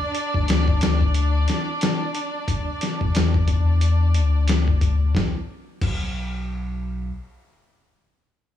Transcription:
Already playing: violin section D4 D5
0.15 closed hi-hat
0.34 sub bass D2, kick
0.48 snare, closed hi-hat
0.68 kick
0.81 sub bass D2, snare, closed hi-hat
1.01 kick
1.14 closed hi-hat
1.48 snare, closed hi-hat
1.81 snare, closed hi-hat
2.15 closed hi-hat
2.48 kick, closed hi-hat
2.81 snare, closed hi-hat
3.01 sub bass E2, kick
3.15 snare, closed hi-hat
3.34 kick
3.48 sub bass E2, kick, closed hi-hat
3.81 closed hi-hat
4.14 sub bass D2, closed hi-hat
4.48 snare, closed hi-hat
4.68 kick
4.81 kick, closed hi-hat
5.15 sub bass B1, kick, snare
5.82 sub bass B1, kick, crash

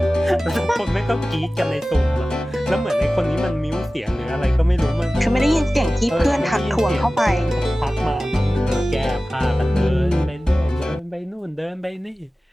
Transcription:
Already playing: upright bass E2, steel-string acoustic guitar D5
0.02 steel-string acoustic guitar B3 D4 G4
0.14 steel-string acoustic guitar E3 B3 D4 G4
0.39 steel-string acoustic guitar E5
0.49 steel-string acoustic guitar E3 B3 D4 G4
0.54 steel-string acoustic guitar D5
0.76 steel-string acoustic guitar B4
0.86 upright bass A1, steel-string acoustic guitar C#3 E3 A3 C#4 G4
1.08 steel-string acoustic guitar A3 C#4 G4
1.22 steel-string acoustic guitar C#3 E3 A3 C#4 G4
1.57 steel-string acoustic guitar C#3 E3 A3 C#4 G4 C#5
1.82 steel-string acoustic guitar C5
1.94 upright bass D2, steel-string acoustic guitar D3 A3 C4 F#4 A4
2.16 steel-string acoustic guitar C4 F#4 A4
2.30 steel-string acoustic guitar D3 A3 C4 F#4 A4
2.54 steel-string acoustic guitar B4
2.66 steel-string acoustic guitar D3 A3 C4 F#4 A4 C5
2.90 steel-string acoustic guitar D5
3.01 upright bass A1, steel-string acoustic guitar D3 A3 C4 F#4 A4
3.24 steel-string acoustic guitar C4 F#4 A4
3.37 steel-string acoustic guitar D3 A3 C4 F#4 A4
3.72 steel-string acoustic guitar D3 A3 C4 F#4 A4
4.06 upright bass D2, steel-string acoustic guitar D3 A3 C4 F#4 A4
4.28 steel-string acoustic guitar C4 F#4 A4
4.43 upright bass B1, steel-string acoustic guitar D3 A3 C4 F#4 A4
4.78 upright bass A1, steel-string acoustic guitar D3 A3 C4 F#4 A4 D5
5.02 steel-string acoustic guitar E5
5.14 upright bass G1, steel-string acoustic guitar D3 F3 B3 D4 G4 F5
5.35 steel-string acoustic guitar B3 D4 G4
5.40 steel-string acoustic guitar E5
5.49 steel-string acoustic guitar D3 F3 B3 D4 G4
5.55 steel-string acoustic guitar D5
5.75 steel-string acoustic guitar C5
5.84 steel-string acoustic guitar D3 F3 B3 D4 G4 B4
6.09 steel-string acoustic guitar C5
6.19 upright bass D2, steel-string acoustic guitar D3 A3 C4 F#4 A4
6.24 steel-string acoustic guitar D5
6.40 steel-string acoustic guitar C4 F#4 A4
6.45 steel-string acoustic guitar F#4
6.55 steel-string acoustic guitar D3 A3 C4 F#4 A4
6.79 steel-string acoustic guitar C5
6.89 steel-string acoustic guitar D3 A3 C4 F#4 A4
6.95 steel-string acoustic guitar B4
7.17 steel-string acoustic guitar D5
7.25 upright bass A1, steel-string acoustic guitar D3 A3 C4 F#4 A4 C5
7.47 steel-string acoustic guitar C4 F#4 A4 B4
7.61 steel-string acoustic guitar D3 A3 C4 F#4 A4
7.87 steel-string acoustic guitar G4
7.96 steel-string acoustic guitar D3 A3 C4 F#4 A4
8.20 steel-string acoustic guitar G4
8.33 upright bass G1, steel-string acoustic guitar D3 F3 B3 D4 G4 A4
8.55 steel-string acoustic guitar B3 D4 G4
8.67 steel-string acoustic guitar D3 F3 B3 D4 G4
8.71 steel-string acoustic guitar F4
8.92 steel-string acoustic guitar A4
9.03 steel-string acoustic guitar D3 F3 B3 D4 G4
9.09 steel-string acoustic guitar B4
9.30 steel-string acoustic guitar G4
9.40 upright bass D2, steel-string acoustic guitar D3 F3 B3 D4 G4 A4
9.60 steel-string acoustic guitar B3 D4 G4
9.76 steel-string acoustic guitar D3 F3 B3 D4 G4
10.11 steel-string acoustic guitar D3 F3 B3 D4 G4
10.46 upright bass D2, steel-string acoustic guitar D3 A3 C4 F#4 A4
10.69 steel-string acoustic guitar C4 F#4 A4
10.81 steel-string acoustic guitar D3 A3 C4 F#4 A4

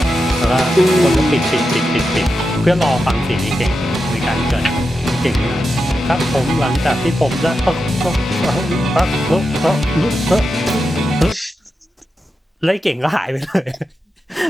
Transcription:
Already playing: transistor combo organ B4
0.00 overdriven electric guitar E2 B2 E3 G#3 B3 G#4, fingered electric bass E2, clean electric guitar E3 B3 E4 G#4, transistor combo organ E5 G#5 E6, kick, open hi-hat, tambourine
0.17 tambourine
0.28 overdriven electric guitar E2 B2 E3 G#3 B3 G#4, clean electric guitar E3 B3 E4 G#4, kick, open hi-hat, tambourine
0.44 fingered electric bass B1, kick, tambourine
0.57 overdriven electric guitar E2 B2 E3 G#3 B3 G#4, fingered electric bass E2, clean electric guitar E3 B3 E4 G#4, snare, open hi-hat, tambourine
0.73 tambourine
0.86 overdriven electric guitar E2 B2 E3 G#3 B3 G#4, clean electric guitar E3 B3 E4 G#4, open hi-hat, tambourine
1.00 tambourine
1.13 overdriven electric guitar E2 B2 E3 G#3 B3 G#4, clean electric guitar E3 B3 E4 G#4, kick, snare
1.41 overdriven electric guitar E2 B2 E3 G#3 B3 G#4, clean electric guitar E3 B3 E4 G#4, snare, tambourine
1.57 snare, tambourine
1.69 overdriven electric guitar E2 B2 E3 G#3 B3 G#4, clean electric guitar E3 B3 E4 G#4, snare, tambourine
1.97 fingered electric bass C#2, overdriven electric guitar E2 B2 E3 G#3 B3 G#4, clean electric guitar E3 B3 E4 G#4, snare, tambourine
2.12 fingered electric bass B1, snare, tambourine
2.26 fingered electric bass A1, overdriven electric guitar A2 E3 A3, kick, open hi-hat
2.39 clean electric guitar A3 C#4 E4 A4
2.53 fingered electric bass A1, overdriven electric guitar A2 E3
2.81 overdriven electric guitar A2 E3, clean electric guitar A3 C#4 E4 A4, snare, open hi-hat
2.98 fingered electric bass C#2
3.09 fingered electric bass F#1, overdriven electric guitar F#2 C#3 F#3, clean electric guitar F#3 A3 C#4 G#4, kick
3.25 muted clean electric guitar stroke
3.37 overdriven electric guitar F#2 C#3, muted clean electric guitar stroke, open hi-hat
3.51 clean electric guitar F#3 A3 C#4 G#4
3.64 overdriven electric guitar F#2 C#3 F#3, kick
3.82 fingered electric bass E2
3.92 fingered electric bass B1, overdriven electric guitar F#2 C#3, clean electric guitar F#3 A3 C#4 G#4, snare, open hi-hat
4.20 fingered electric bass E1, overdriven electric guitar E2 B2 E3, clean electric guitar E3 B3 C#4 G#4
4.36 clean electric guitar E3 B3 C#4 G#4
4.49 overdriven electric guitar E2 B2 E3, kick, open hi-hat
4.64 clean electric guitar E3 B3 C#4 G#4
4.77 fingered electric bass E1, overdriven electric guitar E2 B2
5.05 overdriven electric guitar E2 B2, clean electric guitar E3 B3 C#4 G#4, snare, open hi-hat
5.21 fingered electric bass E2
5.33 fingered electric bass C#2, overdriven electric guitar E2 B2 E3, clean electric guitar E3 B3 C#4 G#4, kick
5.50 muted clean electric guitar stroke
5.60 overdriven electric guitar E2 B2, muted clean electric guitar stroke, open hi-hat
5.77 clean electric guitar E3 B3 C#4 G#4
5.89 overdriven electric guitar E2 B2 E3, kick
6.05 fingered electric bass C#2
6.18 fingered electric bass A1, overdriven electric guitar E2 B2, clean electric guitar E3 B3 C#4 G#4, snare, open hi-hat
6.46 overdriven electric guitar E2 B2, clean electric guitar E3 B3 C#4 G#4
6.61 clean electric guitar E3 B3 C#4 G#4
6.75 fingered electric bass B1, overdriven electric guitar B2 F#3 B3, kick, open hi-hat
6.90 clean electric guitar F#3 B3 D4 F#4
7.03 fingered electric bass B1, overdriven electric guitar B2 F#3
7.31 overdriven electric guitar B2 F#3, clean electric guitar F#3 B3 D4 F#4, snare, open hi-hat
7.46 fingered electric bass B2
7.58 fingered electric bass G#1, overdriven electric guitar B2 F#3 B3, clean electric guitar F#3 B3 D4 F#4, kick
7.73 muted clean electric guitar stroke
7.87 overdriven electric guitar B2 F#3, muted clean electric guitar stroke, open hi-hat
8.01 clean electric guitar F#3 B3 D4 F#4
8.14 overdriven electric guitar B2 F#3 B3, kick
8.30 fingered electric bass G#2, snare
8.42 fingered electric bass C#2, overdriven electric guitar B2 F#3, clean electric guitar F#3 B3 D4 F#4, snare, open hi-hat
8.70 overdriven electric guitar B2 F#3, clean electric guitar F#3 B3 D4 F#4
8.85 clean electric guitar F#3 B3 D4 F#4
8.98 fingered electric bass D2, overdriven electric guitar D3 A3 D4, kick, open hi-hat
9.13 clean electric guitar D3 A3 B3 F#4
9.28 fingered electric bass D2, overdriven electric guitar D3 A3
9.54 overdriven electric guitar D3 A3, clean electric guitar D3 A3 B3 F#4, snare, open hi-hat
9.69 fingered electric bass D3
9.82 fingered electric bass B1, clean electric guitar D3 A3 B3 F#4, overdriven electric guitar D3 A3 D4, kick
9.97 muted clean electric guitar stroke
10.10 overdriven electric guitar D3 A3, muted clean electric guitar stroke, open hi-hat
10.27 clean electric guitar D3 A3 B3 F#4
10.39 overdriven electric guitar D3 A3 D4, kick
10.53 fingered electric bass B2, snare
10.66 fingered electric bass E2, overdriven electric guitar D3 A3, clean electric guitar D3 A3 B3 F#4, snare, open hi-hat
10.96 overdriven electric guitar D3 A3, clean electric guitar D3 A3 B3 F#4
11.10 clean electric guitar D3 A3 B3 F#4
11.20 fingered electric bass A1, overdriven electric guitar A2 E3, transistor combo organ C#5 E5 A5 E6, kick, open hi-hat, tambourine
11.24 overdriven electric guitar A3

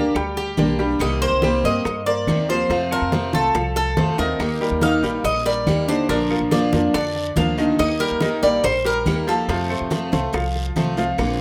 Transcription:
Already playing: upright bass D2, grand piano A#3 A#4 D5, steel-string acoustic guitar A#3 D4 G4, cuban tres G4
0.15 upright bass D2, grand piano G3 G4 G5, muted steel-string acoustic guitar stroke, high bongo, high conga, claves
0.36 cuban tres G4, high bongo, high conga
0.57 upright bass B1, steel-string acoustic guitar D3 G3 A#3 D4 G4, grand piano A#3 A#4 D5, high bongo, low bongo, high conga
0.79 grand piano G3 G4 G5, steel-string acoustic guitar A#3 D4 G4, high bongo
0.99 upright bass C2, steel-string acoustic guitar C3 D#3 A#3 C4 G4, cuban tres D#5, high bongo, high conga, claves
1.21 grand piano A#3 A#4 C5, cuban tres C5, high conga
1.32 upright bass C2
1.42 steel-string acoustic guitar C3 D#3 A#3 C4 G4, grand piano G3 G4 G5, high bongo, high conga
1.63 upright bass G2, grand piano A#3 A#4 C5, steel-string acoustic guitar A#3 C4 G4, cuban tres D#5, high bongo, high conga
1.85 upright bass G2, muted steel-string acoustic guitar stroke, high bongo, high conga, claves
2.06 grand piano A#3 A#4 C5, cuban tres D5, high bongo, high conga
2.27 upright bass D#2, steel-string acoustic guitar C3 D#3 A#3 C4 G4, high bongo, low bongo, high conga, claves
2.49 grand piano F3 F4 F5, steel-string acoustic guitar A#3 C4 G4, cuban tres C5, high bongo, high conga
2.69 upright bass F2, steel-string acoustic guitar C3 F3 A3 C4 F4, grand piano F3 F4 F5, high bongo, high conga
2.91 grand piano C4 C5 A5, cuban tres A#4, high conga, claves
3.01 upright bass F2
3.12 steel-string acoustic guitar C3 F3 A3 C4 F4, high bongo, high conga
3.33 upright bass C2, grand piano A3 A4 C5, steel-string acoustic guitar A3 C4 F4, cuban tres A4, high bongo, high conga
3.54 upright bass C2, grand piano F3 F4 F5, muted steel-string acoustic guitar stroke, high bongo, high conga, claves
3.76 cuban tres A4, high bongo, high conga
3.97 upright bass F2, steel-string acoustic guitar C3 F3 A3 C4 F4, grand piano A3 A4 C5, high bongo, high conga
4.18 upright bass D#2, grand piano D#3 D#4 D#5, steel-string acoustic guitar A3 C4 F4, cuban tres A#4, low bongo, high conga
4.39 upright bass D#2, steel-string acoustic guitar D#3 A#3 D#4 G4, high bongo, high conga, long guiro, claves
4.60 grand piano G3 G4 A#4, high conga
4.71 upright bass D#2
4.81 steel-string acoustic guitar D#3 A#3 D#4 G4, grand piano D#3 D#4 D#5, cuban tres F5, high bongo, high conga, short guiro
5.03 upright bass A#1, grand piano G3 G4 A#4, steel-string acoustic guitar A#3 D#4 G4, high bongo, high conga, short guiro
5.24 upright bass A#1, cuban tres D#5, muted steel-string acoustic guitar stroke, high bongo, high conga, long guiro, claves
5.45 grand piano G3 G4 A#4, cuban tres D5, high bongo, high conga
5.67 upright bass D#2, steel-string acoustic guitar D#3 A#3 D#4 G4, high bongo, low bongo, high conga, short guiro, claves
5.88 grand piano D3 D4 D5, steel-string acoustic guitar A#3 D#4 G4, cuban tres C5, high bongo, high conga, short guiro
6.09 upright bass A#1, grand piano D3 D4 D5, steel-string acoustic guitar F3 A#3 D4 F4, cuban tres A#4, high bongo, high conga, long guiro
6.30 grand piano F3 F4 A#4, high conga, claves
6.41 upright bass A#1
6.51 steel-string acoustic guitar F3 A#3 D4 F4, cuban tres D5, high bongo, high conga, short guiro
6.73 upright bass F2, grand piano F3 F4 A#4, steel-string acoustic guitar A#3 D4 F4, high bongo, high conga, short guiro
6.94 upright bass F2, grand piano D3 D4 D5, cuban tres D5, muted steel-string acoustic guitar stroke, high bongo, high conga, long guiro, claves
7.15 high bongo, high conga
7.36 upright bass D2, steel-string acoustic guitar F3 A#3 D4 F4, grand piano F3 F4 A#4, cuban tres F5, high bongo, low bongo, high conga, short guiro
7.57 grand piano D#3 D#4 D#5, steel-string acoustic guitar A#3 D4 F4, high bongo, high conga, short guiro
7.79 upright bass D#2, steel-string acoustic guitar D#3 A#3 D#4 G4, cuban tres D#5, high bongo, high conga, long guiro, claves
8.00 grand piano G3 G4 A#4, cuban tres A#4, high conga
8.11 upright bass D#2
8.21 grand piano D#3 D#4 D#5, steel-string acoustic guitar D#3 A#3 D#4 G4, high bongo, high conga, short guiro
8.42 upright bass A#1, grand piano G3 G4 A#4, steel-string acoustic guitar A#3 D#4 G4, cuban tres D5, high bongo, high conga, short guiro
8.63 upright bass A#1, cuban tres C5, muted steel-string acoustic guitar stroke, high bongo, high conga, long guiro, claves
8.84 grand piano G3 G4 A#4, cuban tres A#4, high bongo, high conga
9.06 upright bass D#2, steel-string acoustic guitar D#3 A#3 D#4 G4, high bongo, low bongo, high conga, short guiro, claves
9.27 grand piano F3 F4 F5, steel-string acoustic guitar A#3 D#4 G4, cuban tres A4, high bongo, high conga, short guiro
9.48 upright bass F2, steel-string acoustic guitar C3 F3 A3 C4 F4, grand piano F3 F4 F5, high bongo, high conga, long guiro
9.70 grand piano A3 A4 C5, high conga, claves
9.81 upright bass F2
9.90 steel-string acoustic guitar C3 F3 A3 C4 F4, high bongo, high conga, short guiro
10.12 upright bass C2, grand piano A3 A4 C5, steel-string acoustic guitar A3 C4 F4, high bongo, high conga, short guiro
10.33 upright bass C2, grand piano F3 F4 F5, muted steel-string acoustic guitar stroke, high bongo, high conga, long guiro, claves
10.55 high bongo, high conga
10.76 upright bass C2, steel-string acoustic guitar C3 F3 A3 C4 F4, grand piano A3 A4 C5, high bongo, high conga, short guiro
10.97 grand piano F3 F4 F5, steel-string acoustic guitar A3 C4 F4, low bongo, high conga, short guiro
11.18 upright bass A#1, steel-string acoustic guitar D3 A#3 C4 F4, high bongo, high conga, long guiro, claves

